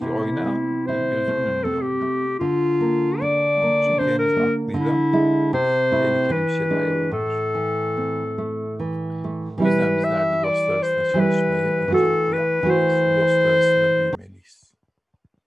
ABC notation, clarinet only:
X:1
M:3/4
L:1/16
Q:1/4=77
K:Am
V:1 name="Clarinet"
E4 c4 A G3 | F4 d4 c _B2 z | E4 c4 B4 | A8 z4 |
[K:Em] B2 e2 d2 c2 B4 | A2 B2 c8 |]